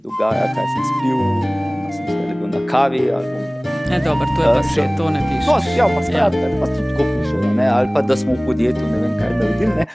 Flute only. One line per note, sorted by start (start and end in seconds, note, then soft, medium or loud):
0.10 0.30 C6 medium
0.33 0.52 G5 medium
0.55 0.80 A#5 medium
0.78 1.01 C6 medium
0.99 1.44 A#5 medium
1.43 1.90 G5 medium
1.89 2.32 F5 medium
3.20 3.61 D#5 medium
3.65 4.13 D5 medium
4.11 4.76 A#5 medium
4.78 4.97 G5 medium
5.00 5.68 G5 medium
5.66 6.10 F5 loud
6.12 6.31 D#5 medium
6.34 6.58 F5 medium
6.57 6.80 D#5 medium
6.78 7.26 D5 medium
7.25 7.71 C5 medium
7.70 8.07 G5 medium
8.36 8.54 D#5 medium
8.57 9.26 D#5 medium
9.24 9.68 D5 medium
9.67 9.85 C5 medium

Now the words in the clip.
dogaja, kaj sem spil, ali sem zdaj bil na kavi. Bom, e, dobro, to je pa vse, uh, to ne pišeš. No, ja, pa skratka, ja. pa tudi tako pišejo, ne, ali pa da smo v podjetju, ne vem kaj naredili. Ne.